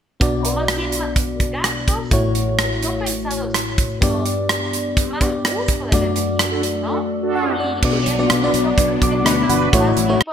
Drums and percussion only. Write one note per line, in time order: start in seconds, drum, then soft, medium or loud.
0.21 kick medium
0.21 closed hi-hat medium
0.45 closed hi-hat medium
0.68 cross-stick medium
0.68 closed hi-hat medium
0.92 closed hi-hat medium
1.16 kick medium
1.16 closed hi-hat medium
1.40 kick medium
1.40 closed hi-hat medium
1.64 cross-stick medium
1.64 closed hi-hat medium
1.88 kick medium
1.88 closed hi-hat medium
2.11 kick medium
2.11 closed hi-hat medium
2.35 closed hi-hat medium
2.59 cross-stick medium
2.59 closed hi-hat medium
2.82 closed hi-hat medium
3.06 closed hi-hat medium
3.31 closed hi-hat medium
3.54 cross-stick medium
3.54 closed hi-hat medium
3.78 kick medium
3.78 closed hi-hat medium
4.02 kick medium
4.02 closed hi-hat medium
4.26 closed hi-hat medium
4.49 cross-stick medium
4.49 closed hi-hat medium
4.73 closed hi-hat medium
4.97 kick medium
4.97 closed hi-hat medium
5.21 kick medium
5.21 closed hi-hat medium
5.45 cross-stick medium
5.45 closed hi-hat medium
5.68 kick medium
5.68 closed hi-hat medium
5.92 kick medium
5.92 closed hi-hat medium
6.16 closed hi-hat medium
6.39 cross-stick medium
6.39 closed hi-hat medium
6.63 closed hi-hat medium
7.83 kick loud
7.83 crash medium
8.06 closed hi-hat medium
8.30 cross-stick loud
8.30 closed hi-hat medium
8.54 closed hi-hat medium
8.78 kick medium
8.78 closed hi-hat medium
9.02 kick medium
9.02 closed hi-hat medium
9.26 cross-stick medium
9.26 closed hi-hat medium
9.50 closed hi-hat medium
9.73 kick loud
9.73 closed hi-hat medium
9.97 closed hi-hat medium